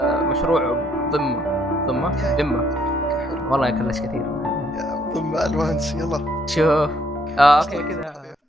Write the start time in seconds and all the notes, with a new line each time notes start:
Already playing: C2 D4 E4 D5 E5 A5
0.20 E4
0.45 E5
0.69 D5
0.93 D4 E4
1.19 A5
1.45 G2 D5
1.70 E4
1.95 C2 E5
2.23 D5
2.50 D4 E4
2.76 A#5
3.02 D5
3.31 E4
3.57 A1 F5
3.85 C#5
4.15 C#4 F4
4.45 A5
4.76 C#5
5.06 F4
5.36 D2 F5
5.67 D5
5.97 F4
6.27 B5
6.56 D4 D5
6.85 F4
7.15 F5
7.44 D5
7.74 D4 F4 D6 F6
7.80 B6